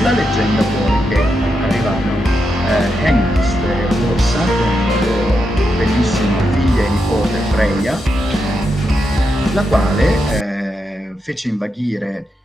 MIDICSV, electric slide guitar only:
0, 0, Header, 1, 2, 480
1, 0, Start_track
1, 0, Tempo, 553506
1, 42, Time_signature, 4, 2, 24, 8
1, 9024, End_track
2, 0, Start_track
2, 0, Title_t, "Electric slide guitar"
2, 0, Program_c, 0, 29
2, 44, Note_on_c, 0, 79, 104
2, 725, Note_off_c, 0, 79, 0
2, 769, Note_on_c, 0, 82, 107
2, 832, Note_off_c, 0, 82, 0
2, 1008, Note_on_c, 0, 76, 107
2, 1389, Note_off_c, 0, 76, 0
2, 1389, Note_on_c, 0, 74, 107
2, 1477, Note_on_c, 0, 79, 94
2, 1495, Note_off_c, 0, 74, 0
2, 1810, Note_off_c, 0, 79, 0
2, 1960, Note_on_c, 0, 72, 91
2, 2321, Note_on_c, 0, 74, 91
2, 2326, Note_off_c, 0, 72, 0
2, 2671, Note_on_c, 0, 77, 101
2, 2686, Note_off_c, 0, 74, 0
2, 2907, Note_off_c, 0, 77, 0
2, 2918, Note_on_c, 0, 77, 97
2, 3598, Note_off_c, 0, 77, 0
2, 3880, Note_on_c, 0, 70, 106
2, 4209, Note_off_c, 0, 70, 0
2, 4229, Note_on_c, 0, 72, 94
2, 4352, Note_off_c, 0, 72, 0
2, 4357, Note_on_c, 0, 70, 102
2, 4835, Note_off_c, 0, 70, 0
2, 4838, Note_on_c, 0, 69, 88
2, 5519, Note_off_c, 0, 69, 0
2, 9024, End_track
0, 0, End_of_file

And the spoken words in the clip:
La leggenda vuole che arrivarono eh, Hengist e Horsa con la loro bellissima figlia e nipote Freya, la quale eh, fece invaghire